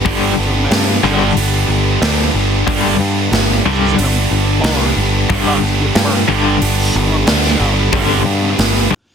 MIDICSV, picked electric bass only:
0, 0, Header, 1, 2, 480
1, 0, Start_track
1, 0, Key_signature, 1, "major"
1, 0, Tempo, 656455
1, 40, Time_signature, 4, 2, 24, 8
1, 6542, End_track
2, 0, Start_track
2, 0, Title_t, "Picked electric bass"
2, 0, Program_c, 0, 34
2, 42, Note_on_c, 0, 31, 88
2, 242, Note_off_c, 0, 31, 0
2, 281, Note_on_c, 0, 31, 80
2, 481, Note_off_c, 0, 31, 0
2, 517, Note_on_c, 0, 43, 84
2, 719, Note_off_c, 0, 43, 0
2, 755, Note_on_c, 0, 31, 87
2, 958, Note_off_c, 0, 31, 0
2, 995, Note_on_c, 0, 31, 77
2, 1198, Note_off_c, 0, 31, 0
2, 1230, Note_on_c, 0, 31, 76
2, 1435, Note_off_c, 0, 31, 0
2, 1474, Note_on_c, 0, 38, 100
2, 1678, Note_off_c, 0, 38, 0
2, 1712, Note_on_c, 0, 31, 86
2, 1916, Note_off_c, 0, 31, 0
2, 1958, Note_on_c, 0, 31, 86
2, 2160, Note_off_c, 0, 31, 0
2, 2191, Note_on_c, 0, 43, 81
2, 2396, Note_off_c, 0, 43, 0
2, 2426, Note_on_c, 0, 31, 94
2, 2633, Note_off_c, 0, 31, 0
2, 2672, Note_on_c, 0, 36, 91
2, 2876, Note_off_c, 0, 36, 0
2, 2911, Note_on_c, 0, 31, 80
2, 3116, Note_off_c, 0, 31, 0
2, 3151, Note_on_c, 0, 31, 76
2, 3356, Note_off_c, 0, 31, 0
2, 3390, Note_on_c, 0, 36, 91
2, 3595, Note_off_c, 0, 36, 0
2, 3630, Note_on_c, 0, 31, 87
2, 3835, Note_off_c, 0, 31, 0
2, 3874, Note_on_c, 0, 31, 85
2, 4078, Note_off_c, 0, 31, 0
2, 4110, Note_on_c, 0, 31, 85
2, 4315, Note_off_c, 0, 31, 0
2, 4353, Note_on_c, 0, 43, 96
2, 4557, Note_off_c, 0, 43, 0
2, 4595, Note_on_c, 0, 31, 83
2, 4798, Note_off_c, 0, 31, 0
2, 4836, Note_on_c, 0, 31, 85
2, 5039, Note_off_c, 0, 31, 0
2, 5083, Note_on_c, 0, 31, 88
2, 5284, Note_off_c, 0, 31, 0
2, 5316, Note_on_c, 0, 38, 84
2, 5519, Note_off_c, 0, 38, 0
2, 5558, Note_on_c, 0, 31, 85
2, 5761, Note_off_c, 0, 31, 0
2, 5800, Note_on_c, 0, 31, 79
2, 6002, Note_off_c, 0, 31, 0
2, 6034, Note_on_c, 0, 43, 76
2, 6239, Note_off_c, 0, 43, 0
2, 6278, Note_on_c, 0, 31, 93
2, 6482, Note_off_c, 0, 31, 0
2, 6520, Note_on_c, 0, 36, 84
2, 6542, Note_off_c, 0, 36, 0
2, 6542, End_track
0, 0, End_of_file